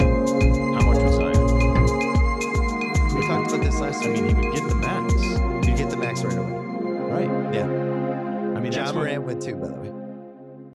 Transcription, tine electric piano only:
0, 0, Header, 1, 2, 480
1, 0, Start_track
1, 0, Key_signature, -5, "major"
1, 0, Tempo, 535714
1, 6, Time_signature, 4, 2, 24, 8
1, 9619, End_track
2, 0, Start_track
2, 0, Title_t, "Tine electric piano"
2, 0, Program_c, 0, 4
2, 0, Control_c, 0, 64, 127
2, 0, Note_on_c, 0, 58, 86
2, 0, Note_on_c, 0, 61, 79
2, 5, Note_on_c, 0, 68, 76
2, 13, Note_on_c, 0, 72, 93
2, 19, Control_c, 0, 64, 0
2, 191, Control_c, 0, 64, 127
2, 809, Note_off_c, 0, 58, 0
2, 814, Note_off_c, 0, 61, 0
2, 818, Note_off_c, 0, 68, 0
2, 822, Note_off_c, 0, 72, 0
2, 828, Note_on_c, 0, 58, 81
2, 841, Note_on_c, 0, 61, 73
2, 847, Note_on_c, 0, 68, 78
2, 860, Note_on_c, 0, 73, 86
2, 1888, Note_off_c, 0, 58, 0
2, 1894, Note_off_c, 0, 61, 0
2, 1898, Note_off_c, 0, 68, 0
2, 1904, Note_off_c, 0, 73, 0
2, 1937, Control_c, 0, 64, 0
2, 9619, End_track
0, 0, End_of_file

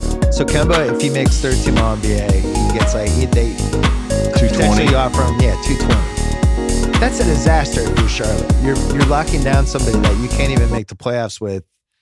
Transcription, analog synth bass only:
0, 0, Header, 1, 2, 480
1, 0, Start_track
1, 0, Key_signature, 5, "minor"
1, 0, Tempo, 517241
1, 1166, Time_signature, 4, 2, 24, 8
1, 10003, End_track
2, 0, Start_track
2, 0, Title_t, "Analog synth bass"
2, 0, Program_c, 0, 38
2, 0, Note_on_c, 0, 27, 96
2, 123, Note_off_c, 0, 27, 0
2, 447, Note_on_c, 0, 27, 103
2, 603, Note_off_c, 0, 27, 0
2, 1407, Note_on_c, 0, 32, 97
2, 1488, Note_off_c, 0, 32, 0
2, 1542, Note_on_c, 0, 32, 88
2, 1675, Note_off_c, 0, 32, 0
2, 1887, Note_on_c, 0, 32, 94
2, 2043, Note_off_c, 0, 32, 0
2, 2367, Note_on_c, 0, 32, 104
2, 2523, Note_off_c, 0, 32, 0
2, 2847, Note_on_c, 0, 39, 107
2, 3003, Note_off_c, 0, 39, 0
2, 3327, Note_on_c, 0, 32, 100
2, 3408, Note_off_c, 0, 32, 0
2, 3462, Note_on_c, 0, 32, 91
2, 3595, Note_off_c, 0, 32, 0
2, 3806, Note_on_c, 0, 32, 97
2, 3963, Note_off_c, 0, 32, 0
2, 4287, Note_on_c, 0, 32, 106
2, 4443, Note_off_c, 0, 32, 0
2, 4766, Note_on_c, 0, 39, 107
2, 4923, Note_off_c, 0, 39, 0
2, 5247, Note_on_c, 0, 27, 100
2, 5328, Note_off_c, 0, 27, 0
2, 5381, Note_on_c, 0, 27, 91
2, 5514, Note_off_c, 0, 27, 0
2, 5727, Note_on_c, 0, 27, 99
2, 5883, Note_off_c, 0, 27, 0
2, 6207, Note_on_c, 0, 27, 110
2, 6363, Note_off_c, 0, 27, 0
2, 6687, Note_on_c, 0, 34, 108
2, 6843, Note_off_c, 0, 34, 0
2, 7166, Note_on_c, 0, 27, 100
2, 7248, Note_off_c, 0, 27, 0
2, 7302, Note_on_c, 0, 27, 93
2, 7435, Note_off_c, 0, 27, 0
2, 7647, Note_on_c, 0, 27, 96
2, 7803, Note_off_c, 0, 27, 0
2, 8127, Note_on_c, 0, 27, 105
2, 8283, Note_off_c, 0, 27, 0
2, 8606, Note_on_c, 0, 27, 93
2, 8763, Note_off_c, 0, 27, 0
2, 9086, Note_on_c, 0, 32, 100
2, 9167, Note_off_c, 0, 32, 0
2, 9221, Note_on_c, 0, 32, 90
2, 9354, Note_off_c, 0, 32, 0
2, 9566, Note_on_c, 0, 32, 95
2, 9723, Note_off_c, 0, 32, 0
2, 10003, End_track
0, 0, End_of_file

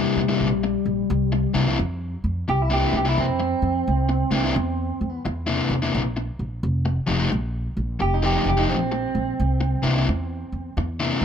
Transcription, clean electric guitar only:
0, 0, Header, 1, 2, 480
1, 0, Start_track
1, 0, Tempo, 690449
1, 768, Time_signature, 4, 2, 24, 8
1, 7819, End_track
2, 0, Start_track
2, 0, Title_t, "Clean electric guitar"
2, 0, Program_c, 0, 27
2, 0, Note_on_c, 0, 55, 94
2, 1229, Note_off_c, 0, 55, 0
2, 1735, Note_on_c, 0, 67, 86
2, 1820, Note_off_c, 0, 67, 0
2, 1820, Note_on_c, 0, 64, 95
2, 1882, Note_off_c, 0, 64, 0
2, 1900, Note_on_c, 0, 67, 94
2, 1987, Note_on_c, 0, 64, 82
2, 2024, Note_off_c, 0, 64, 0
2, 2039, Note_off_c, 0, 67, 0
2, 2064, Note_on_c, 0, 67, 94
2, 2144, Note_off_c, 0, 67, 0
2, 2147, Note_on_c, 0, 64, 81
2, 2206, Note_off_c, 0, 64, 0
2, 2224, Note_on_c, 0, 60, 105
2, 3631, Note_off_c, 0, 60, 0
2, 5573, Note_on_c, 0, 67, 95
2, 5659, Note_on_c, 0, 63, 81
2, 5672, Note_off_c, 0, 67, 0
2, 5722, Note_off_c, 0, 63, 0
2, 5739, Note_on_c, 0, 67, 81
2, 5814, Note_on_c, 0, 63, 99
2, 5857, Note_off_c, 0, 63, 0
2, 5879, Note_off_c, 0, 67, 0
2, 5898, Note_on_c, 0, 67, 90
2, 5974, Note_on_c, 0, 63, 78
2, 5994, Note_off_c, 0, 67, 0
2, 6041, Note_off_c, 0, 63, 0
2, 6041, Note_on_c, 0, 60, 110
2, 7456, Note_off_c, 0, 60, 0
2, 7819, End_track
0, 0, End_of_file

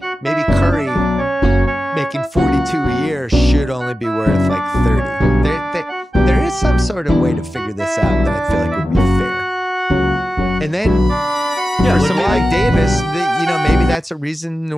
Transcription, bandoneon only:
0, 0, Header, 1, 2, 480
1, 0, Start_track
1, 0, Key_signature, 2, "minor"
1, 0, Tempo, 470588
1, 1458, Time_signature, 4, 2, 24, 8
1, 14231, End_track
2, 0, Start_track
2, 0, Title_t, "Bandoneon"
2, 0, Program_c, 0, 23
2, 18, Note_on_c, 0, 78, 81
2, 28, Note_on_c, 0, 66, 62
2, 127, Note_off_c, 0, 78, 0
2, 135, Note_off_c, 0, 66, 0
2, 259, Note_on_c, 0, 76, 89
2, 261, Note_on_c, 0, 64, 66
2, 703, Note_off_c, 0, 76, 0
2, 705, Note_off_c, 0, 64, 0
2, 736, Note_on_c, 0, 74, 72
2, 744, Note_on_c, 0, 62, 57
2, 798, Note_on_c, 0, 76, 66
2, 807, Note_off_c, 0, 62, 0
2, 811, Note_off_c, 0, 74, 0
2, 875, Note_off_c, 0, 76, 0
2, 879, Note_on_c, 0, 74, 74
2, 884, Note_on_c, 0, 62, 58
2, 1196, Note_off_c, 0, 62, 0
2, 1203, Note_on_c, 0, 73, 70
2, 1210, Note_on_c, 0, 61, 58
2, 1227, Note_off_c, 0, 74, 0
2, 1661, Note_off_c, 0, 61, 0
2, 1686, Note_off_c, 0, 73, 0
2, 1696, Note_on_c, 0, 61, 51
2, 1701, Note_on_c, 0, 73, 70
2, 2143, Note_off_c, 0, 61, 0
2, 2145, Note_off_c, 0, 73, 0
2, 2182, Note_on_c, 0, 64, 54
2, 2189, Note_on_c, 0, 76, 70
2, 2289, Note_off_c, 0, 64, 0
2, 2295, Note_off_c, 0, 76, 0
2, 2427, Note_on_c, 0, 78, 68
2, 2436, Note_on_c, 0, 66, 54
2, 3111, Note_off_c, 0, 78, 0
2, 3116, Note_off_c, 0, 66, 0
2, 3878, Note_on_c, 0, 78, 66
2, 3885, Note_on_c, 0, 66, 53
2, 3987, Note_off_c, 0, 78, 0
2, 3992, Note_off_c, 0, 66, 0
2, 4116, Note_on_c, 0, 76, 72
2, 4127, Note_on_c, 0, 64, 54
2, 4564, Note_off_c, 0, 76, 0
2, 4570, Note_off_c, 0, 64, 0
2, 4583, Note_on_c, 0, 74, 70
2, 4601, Note_on_c, 0, 62, 58
2, 5046, Note_off_c, 0, 62, 0
2, 5066, Note_on_c, 0, 73, 65
2, 5086, Note_off_c, 0, 74, 0
2, 5093, Note_on_c, 0, 61, 55
2, 5518, Note_off_c, 0, 73, 0
2, 5532, Note_off_c, 0, 61, 0
2, 5543, Note_on_c, 0, 74, 71
2, 5571, Note_on_c, 0, 62, 60
2, 5995, Note_off_c, 0, 74, 0
2, 6009, Note_on_c, 0, 78, 76
2, 6010, Note_off_c, 0, 62, 0
2, 6035, Note_on_c, 0, 66, 61
2, 6123, Note_off_c, 0, 78, 0
2, 6143, Note_off_c, 0, 66, 0
2, 6256, Note_on_c, 0, 79, 77
2, 6279, Note_on_c, 0, 67, 59
2, 6940, Note_off_c, 0, 79, 0
2, 6952, Note_off_c, 0, 67, 0
2, 7702, Note_on_c, 0, 78, 75
2, 7712, Note_on_c, 0, 66, 62
2, 7809, Note_off_c, 0, 78, 0
2, 7817, Note_off_c, 0, 66, 0
2, 7946, Note_on_c, 0, 76, 87
2, 7955, Note_on_c, 0, 64, 66
2, 8391, Note_off_c, 0, 64, 0
2, 8425, Note_on_c, 0, 74, 78
2, 8434, Note_off_c, 0, 76, 0
2, 8434, Note_on_c, 0, 62, 62
2, 8869, Note_off_c, 0, 62, 0
2, 8888, Note_on_c, 0, 76, 73
2, 8900, Note_on_c, 0, 64, 55
2, 8912, Note_off_c, 0, 74, 0
2, 8997, Note_off_c, 0, 76, 0
2, 9006, Note_off_c, 0, 64, 0
2, 9147, Note_on_c, 0, 78, 92
2, 9149, Note_on_c, 0, 66, 74
2, 10791, Note_off_c, 0, 78, 0
2, 10792, Note_off_c, 0, 66, 0
2, 11071, Note_on_c, 0, 76, 69
2, 11082, Note_on_c, 0, 64, 56
2, 11178, Note_off_c, 0, 76, 0
2, 11187, Note_off_c, 0, 64, 0
2, 11314, Note_on_c, 0, 74, 69
2, 11324, Note_on_c, 0, 62, 56
2, 11766, Note_off_c, 0, 62, 0
2, 11797, Note_on_c, 0, 78, 78
2, 11803, Note_on_c, 0, 66, 64
2, 11808, Note_off_c, 0, 74, 0
2, 12244, Note_off_c, 0, 78, 0
2, 12246, Note_off_c, 0, 66, 0
2, 12278, Note_on_c, 0, 82, 77
2, 12290, Note_on_c, 0, 70, 67
2, 12728, Note_off_c, 0, 70, 0
2, 12768, Note_on_c, 0, 83, 91
2, 12769, Note_off_c, 0, 82, 0
2, 12772, Note_on_c, 0, 71, 65
2, 13204, Note_off_c, 0, 83, 0
2, 13206, Note_off_c, 0, 71, 0
2, 13233, Note_on_c, 0, 79, 80
2, 13246, Note_on_c, 0, 67, 61
2, 13685, Note_off_c, 0, 67, 0
2, 13726, Note_off_c, 0, 79, 0
2, 13731, Note_on_c, 0, 78, 79
2, 13732, Note_on_c, 0, 66, 63
2, 14167, Note_off_c, 0, 66, 0
2, 14213, Note_off_c, 0, 78, 0
2, 14231, End_track
0, 0, End_of_file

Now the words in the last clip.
Maybe Curry making 42 a year should only be worth like 30. There, there, there is some sort of way to figure this out that I feel like would be fair. And then yeah, for like somebody why- like Davis, the, you know, maybe that's a reason New